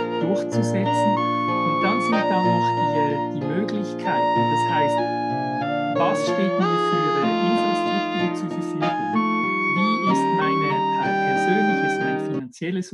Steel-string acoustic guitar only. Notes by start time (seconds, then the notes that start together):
Already playing: A#2 F3 D4 F4 G#4
0.21 D4
0.52 A#2 F4
0.86 D4
1.17 F4
1.48 F3 G#4
1.81 F4
2.13 D4
2.43 A#2 F4
2.77 D4
3.10 F4
3.41 F3 G#4
3.74 F4
4.05 D4
4.36 A#2 F4
4.68 D4
4.99 F4
5.30 C3
5.61 D3
5.95 D#3
6.27 F3 F4
6.59 D#4
6.92 F4
7.22 A3 D#4
7.57 D#4
7.86 D#4
8.19 F3 D#4
8.51 D#4
8.82 F4
9.13 A3
9.43 G3
9.76 F3
10.07 D#3 G3 C#4 D#4 G4
10.41 C#4
10.72 D#4
11.04 G3 G4
11.36 D#4
11.69 C#4
12.00 D#3 D#4
12.34 C#4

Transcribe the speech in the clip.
durchzusetzen. Und dann sind da noch die, die Möglichkeiten. Das heißt, was steht mir für äh, Infrastruktur zur Verfügung? Wie ist meine persönliches, mein finanzielles